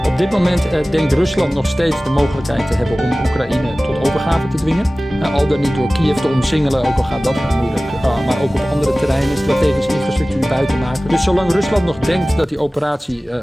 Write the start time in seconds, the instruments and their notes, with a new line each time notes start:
Already playing: tenor saxophone C3, clean electric guitar D3 G4, steel-string acoustic guitar G4
0.04 fingered electric bass C2, clean electric guitar C3 D4 C5, kick, cross-stick, closed hi-hat, low agogo, maracas
0.18 clean electric guitar D5, maracas
0.31 clean electric guitar D4 C5, closed hi-hat, maracas
0.45 fingered electric bass C2, clean electric guitar C5, cross-stick, closed hi-hat, low agogo, maracas
0.57 clean electric guitar D4 D5, kick, closed hi-hat, maracas
0.70 clean electric guitar C5, maracas
0.84 fingered electric bass C2, clean electric guitar G3, closed hi-hat, maracas
0.98 clean electric guitar D5, cross-stick, closed hi-hat, low agogo, maracas
1.10 clean electric guitar B3 C5, kick, closed hi-hat, maracas
1.25 clean electric guitar D4 D5, maracas
1.38 clean electric guitar G2 C5, fingered electric bass C3, cross-stick, closed hi-hat, low agogo, maracas
1.51 fingered electric bass C2, closed hi-hat, maracas
1.65 clean electric guitar D4 D5, kick, closed hi-hat, maracas
1.78 maracas
1.91 clean electric guitar G4 C6, steel-string acoustic guitar D5, cross-stick, closed hi-hat, low agogo, maracas
2.05 clean electric guitar C6, closed hi-hat, maracas
2.18 fingered electric bass G1, clean electric guitar G2 A3 D4 G4 A4, kick, snare, low agogo, maracas
2.32 snare
2.44 fingered electric bass G1, clean electric guitar A3, maracas
2.58 steel-string acoustic guitar E5, snare, low agogo
2.72 clean electric guitar D4, kick, maracas
2.85 clean electric guitar A4, snare
2.98 fingered electric bass D2, clean electric guitar D3 A4, steel-string acoustic guitar F#5
3.11 clean electric guitar G5, snare, low agogo, maracas
3.25 clean electric guitar G4 A4, steel-string acoustic guitar E5, kick, maracas
3.38 muted clean electric guitar stroke
3.51 fingered electric bass D2, clean electric guitar G2 D4 A4, steel-string acoustic guitar D5, snare, low agogo, maracas
3.65 clean electric guitar A5
3.78 clean electric guitar G4 D5, steel-string acoustic guitar C5, kick, maracas
3.92 fingered electric bass D2, clean electric guitar A4
4.05 fingered electric bass G2, clean electric guitar A3 G5, steel-string acoustic guitar D5, snare, low agogo, maracas
4.18 clean electric guitar G5
4.31 fingered electric bass C2, clean electric guitar C3 D4 G4, kick, snare, low agogo, maracas
4.58 fingered electric bass C2, clean electric guitar D4, maracas
4.71 snare, low agogo
4.85 clean electric guitar G4, kick, maracas
4.98 clean electric guitar G4
5.11 fingered electric bass G2, clean electric guitar G3 G4
5.25 clean electric guitar D5, snare, low agogo, maracas
5.38 clean electric guitar G4, kick, maracas
5.51 clean electric guitar C5
5.64 clean electric guitar G2 G4, fingered electric bass G2, snare, low agogo, maracas
5.78 clean electric guitar G5
5.90 clean electric guitar G4 C5, kick, maracas
6.04 fingered electric bass G2, clean electric guitar G4, snare
6.16 fingered electric bass C3, clean electric guitar D4 D5, steel-string acoustic guitar A5, snare, low agogo, maracas
6.31 clean electric guitar D5
6.43 fingered electric bass G1, clean electric guitar G2 A3 D4 G4, kick, snare, low agogo, maracas
6.57 snare
6.69 fingered electric bass G1, muted clean electric guitar stroke, maracas
6.84 steel-string acoustic guitar G5, snare, low agogo
6.97 clean electric guitar D4, kick, maracas
7.10 clean electric guitar G4, snare
7.23 fingered electric bass D2, clean electric guitar D3 G4, steel-string acoustic guitar E5, maracas
7.36 clean electric guitar D5, snare, low agogo, maracas
7.49 clean electric guitar G4, kick, maracas
7.63 clean electric guitar A4
7.76 fingered electric bass D2, clean electric guitar G2 D4 G4, snare, low agogo, maracas
7.90 clean electric guitar A5
8.03 clean electric guitar G4 A4, kick, maracas
8.16 fingered electric bass D2, clean electric guitar G4, snare
8.29 fingered electric bass G2, clean electric guitar A3 D5, snare, low agogo, maracas
8.56 fingered electric bass C2, clean electric guitar C3 D4 G4, steel-string acoustic guitar D5, kick, snare, low agogo, maracas
8.82 fingered electric bass C2, clean electric guitar B3, steel-string acoustic guitar C5, maracas
8.96 clean electric guitar D4, snare, low agogo, maracas
9.10 clean electric guitar G4, steel-string acoustic guitar B4, kick, maracas
9.23 clean electric guitar G4, snare
9.36 fingered electric bass G2, clean electric guitar G3 G4, maracas
9.49 steel-string acoustic guitar C5, clean electric guitar D5, snare, low agogo, maracas
9.62 clean electric guitar G4, kick, maracas
9.76 clean electric guitar C5
9.89 fingered electric bass G2, clean electric guitar G2 G4, snare, low agogo, maracas
10.02 clean electric guitar G5, maracas
10.16 clean electric guitar C5, muted clean electric guitar stroke, kick, maracas
10.29 fingered electric bass G2, snare
10.43 fingered electric bass A1, clean electric guitar D4 D5, steel-string acoustic guitar A5, snare, low agogo, maracas
10.56 clean electric guitar D5, maracas
10.69 fingered electric bass G1, clean electric guitar G2 A3 D4 G4, kick, snare, low agogo, maracas
10.83 snare
10.95 fingered electric bass G1, clean electric guitar G3, maracas
11.09 clean electric guitar A3, steel-string acoustic guitar G5, snare, low agogo
11.22 clean electric guitar D4, kick, maracas
11.37 clean electric guitar G4
11.50 fingered electric bass D2, clean electric guitar D3 G4, steel-string acoustic guitar E5, maracas
11.63 clean electric guitar D5, snare, low agogo, maracas
11.76 clean electric guitar G4, kick, maracas
12.03 fingered electric bass D2, clean electric guitar G2 D4 G4, snare, low agogo, maracas
12.15 clean electric guitar G5
12.29 clean electric guitar G4 A4, kick, maracas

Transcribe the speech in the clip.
Op dit moment uh, denkt Rusland nog steeds de mogelijkheid te hebben om Oekraïne tot overgave te dwingen. Uh, al dan niet door Kiev te omsingelen, ook al gaat dat heel moeilijk. Uh, maar ook op andere terreinen strategische infrastructuur buiten maken. Dus zolang Rusland nog denkt dat die operatie